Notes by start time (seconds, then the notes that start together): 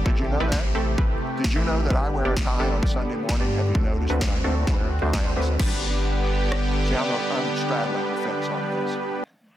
Already playing: G4
0.06 A1 C3 A3 C4 E4 G4 A4, kick
0.40 A1 A3 C4 E4 G4 B4
0.52 kick, snare
0.75 A1 A3 C4 E4 G4 A4
0.98 A1 A3 C4 E4 G4 B4, kick
1.44 kick, snare
1.56 A1 A3 C4 E4 G4 B4
1.90 G1 D3 G3 B3 D4 G4 B4, kick
2.25 G1 G3 B3 D4 G4 D5
2.37 kick, snare
2.60 G1 G3 B3 D4 G4 A4
2.83 G1 G3 B3 D4 G4 D5, kick
3.29 kick, snare
3.40 G2 G3 B3 D4 G4 D5
3.75 D2 A3 C4 D4 F#4 A4, kick
4.10 D2 A3 C4 D4 F#4 B4
4.21 kick, snare
4.44 D2 A3 C4 D4 F#4 A4
4.67 D2 A3 C4 D4 F#4 B4, kick, snare
5.02 D2 A3 C4 D4 F#4 C5
5.13 kick, snare
5.25 D2 A3 C4 D4 F#4 C5
5.36 D2 A3 C4 D4 F#4 B4
5.59 G1 D3 G3 B3 D4 G4 B4, kick, crash
6.52 cross-stick